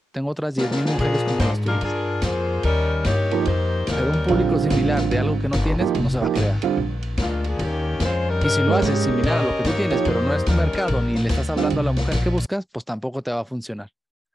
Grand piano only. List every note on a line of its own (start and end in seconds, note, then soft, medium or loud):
3.32 3.45 F3 medium
3.32 3.45 A#3 medium
3.32 3.46 D#4 medium
3.32 3.46 G4 medium
4.29 4.69 D3 medium
4.29 4.69 G3 medium
4.29 4.69 C4 medium
4.29 4.69 F4 medium
4.70 5.33 D3 medium
4.70 5.33 G3 soft
4.70 5.34 C4 soft
4.70 5.34 F4 medium
5.80 5.93 F3 medium
5.80 5.93 A#3 medium
5.80 5.93 D#4 medium
5.80 5.94 G4 medium
6.21 6.34 F3 medium
6.21 6.34 A#3 medium
6.21 6.35 D#4 medium
6.21 6.35 G4 medium
6.63 6.76 D3 medium
6.63 6.76 G3 medium
6.63 6.76 C4 medium
6.63 6.76 F4 medium
8.68 9.21 G#3 medium
8.68 9.21 C#4 medium
8.68 9.21 G4 medium
8.68 9.22 A#4 medium
9.91 10.04 F3 medium
9.91 10.05 A#3 soft
9.91 10.05 D#4 soft
9.91 10.05 G4 medium
11.56 11.69 D3 soft
11.56 11.70 G3 soft
11.56 11.70 C4 soft
11.56 11.70 F4 medium